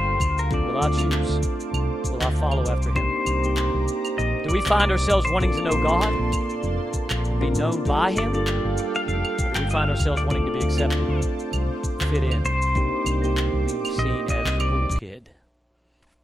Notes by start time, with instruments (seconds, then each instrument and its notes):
Already playing: fingered electric bass G1, synth keys G3 A#3 D4 F4 A4, analog synth pad A4 F5 G5, pedal steel guitar C5
0.20 fingered electric bass D2, kick, claves, shaker
0.38 pedal steel guitar A#4, shaker
0.50 synth keys A3 C4 D4 F4 A4, analog synth pad C5 A5 D6, pedal steel guitar D5, kick, shaker
0.81 fingered electric bass D2, shaker
0.97 synth keys A3 C4 D4 F4 A4, claves, shaker
1.12 clap, shaker
1.29 fingered electric bass D2
1.43 kick, shaker
1.60 shaker
1.73 fingered electric bass C2, claves, shaker
2.04 kick, shaker
2.21 fingered electric bass D2, clap, shaker
2.35 shaker
2.51 claves
2.65 fingered electric bass C2, analog synth pad A#5, shaker
2.82 shaker
2.95 synth keys A#3 C4 D4 D#4 G4, pedal steel guitar C5, kick, shaker
3.26 fingered electric bass C2, claves, shaker
3.43 synth keys A#3 C4 D#4 G4, shaker
3.57 clap, shaker
3.74 fingered electric bass C2
3.88 shaker
4.05 claves, shaker
4.18 fingered electric bass A#1, pedal steel guitar D#5, shaker
4.48 pedal steel guitar D5, kick, shaker
4.66 fingered electric bass C2, clap, shaker
4.78 pedal steel guitar D5, claves, shaker
5.10 fingered electric bass A#1, analog synth pad A#3 D5 A5 C6, kick, shaker
5.25 pedal steel guitar C5, shaker
5.39 synth keys A#3 C4 D4 F4 A4, pedal steel guitar D5, kick, shaker
5.57 claves
5.69 fingered electric bass A#1, pedal steel guitar C5, shaker
5.87 synth keys A#3 C4 D4 F4 A4, shaker
6.02 clap, shaker
6.19 fingered electric bass A#1
6.32 kick, claves, shaker
6.50 shaker
6.63 fingered electric bass F1, shaker
6.93 kick, shaker
7.10 fingered electric bass A#1, clap, claves, shaker
7.25 shaker
7.41 synth keys A#3 C4 D4 F4 A#4
7.55 fingered electric bass A#2, shaker
7.72 shaker
7.84 synth keys G3 A#3 D4 F4 A4, analog synth pad A4 F5 G5, kick, shaker
8.16 fingered electric bass G1, pedal steel guitar D5, shaker
8.32 synth keys G3 A#3 D4 F4 A4, pedal steel guitar D5, shaker
8.47 clap, claves, shaker
8.64 fingered electric bass G1
8.78 shaker
8.95 pedal steel guitar F5, shaker
9.08 fingered electric bass F1, pedal steel guitar F5, shaker
9.25 claves
9.39 kick, shaker
9.55 fingered electric bass G1, pedal steel guitar G5, clap, shaker
9.70 pedal steel guitar F5, shaker
10.00 fingered electric bass D2, kick, claves, shaker
10.17 pedal steel guitar D5, shaker
10.30 synth keys A3 C4 D4 F4 A4, analog synth pad C5 A5 D6, pedal steel guitar D5, kick, shaker
10.61 fingered electric bass D2, shaker
10.77 synth keys A3 C4 D4 F4 A4, claves, shaker
10.91 clap, shaker
11.08 fingered electric bass D2
11.22 kick, shaker
11.39 shaker
11.53 fingered electric bass C2, claves, shaker
11.83 kick, shaker
12.00 fingered electric bass D2, clap, shaker
12.15 shaker
12.31 claves
12.44 fingered electric bass C2, pedal steel guitar C5, shaker
12.62 shaker
12.75 synth keys A#3 C4 D4 D#4 G4, kick, shaker
13.06 fingered electric bass C2, claves, shaker
13.22 synth keys A#3 C4 D#4 G4, shaker
13.37 clap, shaker
13.53 fingered electric bass C2
13.69 shaker
13.85 claves, shaker
13.98 fingered electric bass A#1, pedal steel guitar D#5, shaker
14.28 pedal steel guitar D#5, kick, shaker
14.45 fingered electric bass C2, clap, shaker
14.60 pedal steel guitar D5, claves, shaker
14.88 fingered electric bass A#1, analog synth pad C5 A5, kick, shaker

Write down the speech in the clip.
will I choose? Will I follow after Him? Do we find ourselves wanting to know God and be known by Him? Or do we find ourselves wanting to be accepted, fit in, being seen as the cool kid?